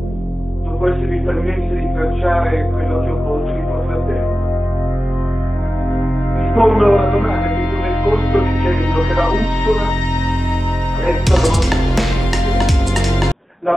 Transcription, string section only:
Already playing: C3 C4 F4 F5
2.75 D#5
5.59 D#4 F5
8.43 A#5
11.27 C3 C4 F4 F5

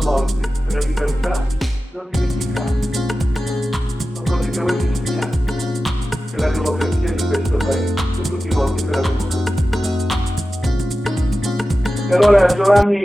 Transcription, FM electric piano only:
0.00 A3 C4 D#4
0.06 F#4
2.13 A#2 G#3 C4 C#4 F4
2.55 A#2 G#3 C4 C#4 G#4
2.92 A#2 G#3 C4 C#4 F4
3.34 A#2 G#3 C4 C#4 G#4
3.46 A#2 G#3 C4 C#4 G#4
4.25 A#2 G#3 C4 C#4 F4
4.67 A#2 G#3 C4 C#4 G#4
5.05 A#2 G#3 C4 C#4 F4
5.47 A#2 G#3 C4 C#4 F4
5.58 A#2 G#3 C4 C#4 F4
6.37 F2 A3 C4 D#4 F#4
6.79 F2 A3 C4 D#4 F4
7.17 F2 A3 C4 D#4 F4
7.59 F2 A3 C4 D#4 A4
7.70 F2 A3 C4 D#4 A4
8.50 F2 A3 C4 D#4 F#4
8.92 F2 A3 C4 D#4 F#4
9.30 F2 A3 C4 D#4 F#4
9.72 F2 A3 C4 D#4 F#4
9.83 F2 A3 C4 D#4 F#4 D#5
10.11 F#5
10.62 A#2 G#3 C4 C#4 F4
11.04 A#2 G#3 C4 C#4 D#4
11.42 A#2 G#3 C4 C#4 F4
11.84 A#2 G#3 C4 C#4 G#4
11.95 A#2 G#3 C4 C#4 G#4
12.75 A#2 G#3 C4 C#4 F4

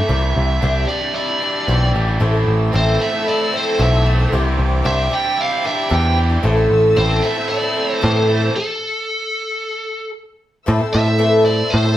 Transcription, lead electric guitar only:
Already playing: E5
0.88 D5
1.15 D5
2.76 C5
3.02 E5
3.28 D5
3.56 C5
3.82 E5
4.86 E5
5.13 G5
5.41 F5
5.66 E5
5.94 G5
6.97 C5
7.22 E5
7.49 D5
7.93 C5
8.03 C5
8.56 A4
10.93 E5
11.45 D5
11.70 C5

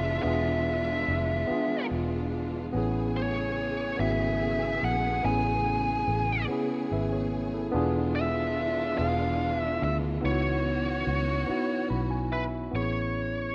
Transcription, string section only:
Already playing: E3 G#3 D4 F4
2.73 C#3 A3 B3 G#4
7.74 E3 G#3 D4 F4
10.24 B3 C#4 F#4

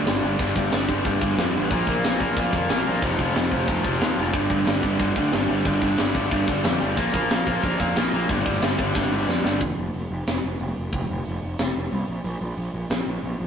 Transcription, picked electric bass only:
0.06 G1
0.22 G1
0.39 G1
0.56 G1
0.72 G1
0.89 G1
1.05 G1
1.22 G1
1.38 F2
1.55 A1
1.71 A#1
1.87 A#1
2.04 A#1
2.21 A#1
2.37 A#1
2.53 F2
2.70 A#1
2.88 A#1
3.02 F1
3.19 F1
3.35 F1
3.51 F1
3.68 F1
3.84 F1
4.00 D#2
4.17 F1
4.34 G1
4.50 G1
4.67 G1
4.83 G1
5.00 G1
5.16 D2
5.33 G1
5.49 G1
5.66 G1
5.82 G1
5.99 G1
6.15 G1
6.31 G1
6.48 G1
6.64 F2
6.81 G1
6.97 A#1
7.14 A#1
7.31 A#1
7.47 A#1
7.63 A#1
7.80 F2
7.96 A#1
8.12 A#1
8.29 G1
8.46 G1
8.61 G1
8.79 G1
8.95 G1
9.12 G1
9.28 F2
9.43 G1
9.61 F1
9.77 F1
9.94 F1
10.11 F1
10.27 F1
10.44 F1
10.60 F1
10.77 F1
10.93 F1
11.10 F1
11.26 F1
11.43 F1
11.59 F1
11.76 F1
11.92 C2
12.08 A#1
12.24 A#1
12.41 A#1
12.57 A#1
12.74 A#1
12.90 A#1
13.06 A#1
13.23 A#1
13.40 A#1

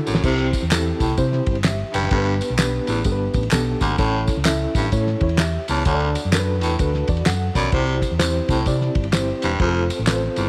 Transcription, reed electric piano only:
Already playing: D4 E4 F#4 A4
0.24 C4 E4 G4 C5
0.71 C4 E4 G4 A4
1.18 C4 E4 G4 C5
1.66 G4 E5
1.94 B4 G5
2.12 B3 D4 G4 A4
2.18 B4
2.59 B3 D4 G4 B4
3.06 B3 D4 G4 A4
3.12 B4
3.52 B3 D4 G4 A4
3.98 C#4 E4 A4 C#5
4.45 C#4 E4 A4 E5
4.92 C#4 E4 A4 C#5
5.23 E4 C#5
5.40 G4 E5
5.70 C#5 A5
5.87 D4 F#4 A4 C#5
5.94 D5
6.33 D4 F#4 A4 A#4
6.39 B4
6.80 D4 F#4 A4 B4
7.09 F#4 D5
7.27 A4 F#5
7.56 F#4 D5 B5
7.73 C4 E4 G4 C5
8.19 C4 E4 G4 C5
8.67 C4 E4 G4 D5
9.13 C4 E4 G4 C5
9.60 C4 F4 G#4 C5
9.66 A4
10.07 C4 F4 A4 B4
10.14 C5

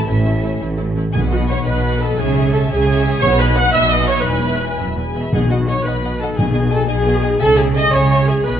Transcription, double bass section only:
0.07 A1
0.61 A1
1.14 B1
1.66 B1
2.18 C#2
2.71 C#2
3.23 B1
3.74 B1
4.26 E1
4.80 E1
5.31 B1
5.84 B1
6.37 B1
6.88 B1
7.40 C#2
7.93 C#2
8.47 B1

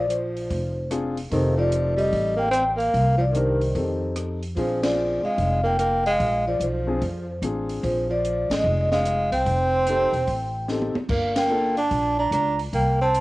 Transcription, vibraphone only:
0.10 C5
1.33 C5
1.59 D5
1.98 D#5
2.39 G5
2.53 G5
2.79 F5
3.20 D5
3.35 C5
4.57 C5
4.83 D5
5.25 F5
5.66 G5
5.81 G5
6.06 F5
6.48 D5
6.62 C5
7.84 C5
8.11 D5
8.51 D#5
8.92 F5
9.34 G5
11.10 F5
11.37 G5
11.79 A5
12.19 A#5
12.33 A#5
12.75 G5
13.02 A5

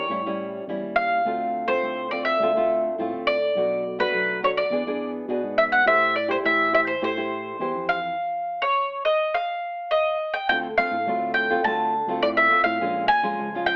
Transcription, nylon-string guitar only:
0.10 A2 G3 C#4 E4
0.26 G3 C#4 E4
0.69 G3 C#4 E4
1.25 D3 A3 C4 F4
1.67 A3 C4 F4
1.84 A2
2.11 A3 C4 F4
2.42 D3 A3 C4 F4
2.56 A3 C4 F4
2.98 A2 A3 C4 F4
3.56 B2 A3 D4 F#4
3.99 A3 D4 F#4
4.14 F#3
4.43 A3 D4 F#4
4.71 E3 B3 D4 G#4
4.87 B3 D4 G#4
5.29 B2 B3 D4 G#4
5.86 A3 E4 G4 C5
6.28 E4 G4 C5
6.43 E3
6.73 E4 G4 C5
7.02 A3 E4 G4 C5
7.17 E4 G4 C5
7.60 E3 E4 G4 C5
10.49 D3 A3 C4 F4
10.78 A3 C4 F4
11.07 A2 A3 C4 F4
11.50 A3 C4 F4
11.66 D3 A3 C4 F4
12.08 A3 C4 F4
12.24 A2
12.50 A3 C4 F4
12.81 A#2 G#3 C#4 F4
13.23 G#3 C#4 F4
13.39 F3
13.55 G#3 C#4 F4

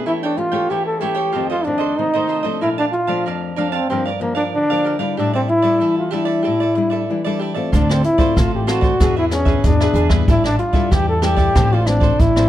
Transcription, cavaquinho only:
0.06 E4 A4 C#5 G5
0.23 A4 C#5 G5
0.38 muted cavaquinho stroke
0.52 A4 C#5 G5
0.70 E4 A4 C#5 G5
1.01 E4 A4 C#5 G5
1.15 A4 C#5 G5
1.32 F4 A4 C5 D#5
1.50 A4 C5 D#5
1.64 muted cavaquinho stroke
1.78 A4 C5 D#5
2.14 A4 C5 D#5
2.27 F4 A4 C5 D#5
2.43 A4 C5 D#5
2.61 A#4 D5 F5 A5
2.78 D5 F5 A5
2.93 muted cavaquinho stroke
3.07 D5 F5 A5
3.26 A#4 D5 F5 A5
3.56 A#4 D5 F5 A5
3.72 D5 F5 A5
3.90 G4 A#4 D5 F5
4.05 A#4 D5 F5
4.20 muted cavaquinho stroke
4.35 A#4 D5 F5
4.70 A#4 D5 F5
4.84 G4 A#4 D5 F5
4.99 A#4 D5 F5
5.17 G4 A4 D5 E5
5.33 A4 D5 E5
5.48 muted cavaquinho stroke
5.62 A4 D5 E5
5.80 G4 A4 D5 E5
6.11 G4 A4 D5 E5
6.25 A4 D5 E5
6.43 G4 A4 D5 E5
6.60 A4 D5 E5
6.75 muted cavaquinho stroke
6.90 A4 D5 E5
7.24 A4 D5 E5
7.39 G4 A4 D5 E5
7.54 A4 D5 E5
7.72 F4 A4 C5 D5
7.89 A4 C5 D5
8.03 muted cavaquinho stroke
8.18 A4 C5 D5
8.36 F4 A4 C5 D5
8.67 F4 A4 C5 D5
8.81 A4 C5 D5
9.00 D4 G#4 B4 E5
9.17 G#4 B4 E5
9.31 muted cavaquinho stroke
9.45 G#4 B4 E5
9.80 G#4 B4 E5
9.94 D4 G#4 B4 E5
10.09 G#4 B4 E5
10.28 G4 A4 D5 E5
10.44 A4 D5 E5
10.59 muted cavaquinho stroke
10.73 A4 D5 E5
10.91 G4 A4 D5 E5
11.22 G4 A4 D5 E5
11.36 A4 D5 E5
11.55 F4 A4 C5 D5
11.72 A4 C5 D5
11.87 muted cavaquinho stroke
12.00 A4 C5 D5
12.36 A4 C5 D5

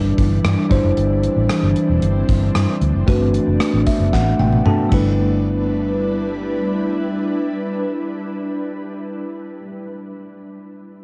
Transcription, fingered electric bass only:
Already playing: G1
0.18 G1
0.44 G2
0.71 G1
0.84 F#1
0.97 G1
1.36 A1
1.63 G1
1.89 E1
2.02 G1
2.29 G1
2.55 G2
2.81 D2
2.94 F#1
3.08 G1
3.47 F#1
3.74 A1
4.00 F#1
4.13 A1
4.39 A1
4.65 G2
4.92 G1

